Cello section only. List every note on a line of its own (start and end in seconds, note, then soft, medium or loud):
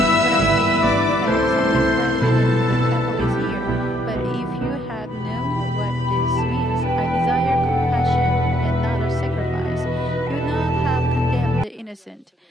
0.39 0.47 G2 medium
0.82 0.90 G2 medium
1.27 1.35 C3 medium
1.73 1.81 C3 medium
2.21 2.29 B2 medium
2.71 2.79 B2 medium
3.19 3.27 B2 soft
3.68 3.76 B2 soft
4.14 4.22 B2 soft
4.63 4.71 B2 soft
5.08 10.26 E2 soft
10.30 11.64 E2 soft